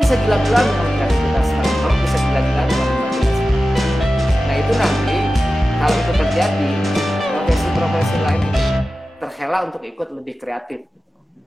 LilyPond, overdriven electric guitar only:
\new Staff \with { instrumentName = "Overdriven electric guitar" } { \time 4/4 \key c \major \tempo 4 = 113 <g, d f g b g'>2 <ees g bes ees' g'>4. <c g c' e' g'>8~ | <c g c' e' g'>2 <c g c' e' g'>8 <c g c' e' g'>4 r8 | <g, d f b f' g'>2 <ees g bes ees' g'>4. <g, d g b d' g'>8~ | <g, d g b d' g'>2 <g, d g b d' g'>8 <g, d g b d' g'>4 r8 |
<c e g c' e'>8 r2. r8 | }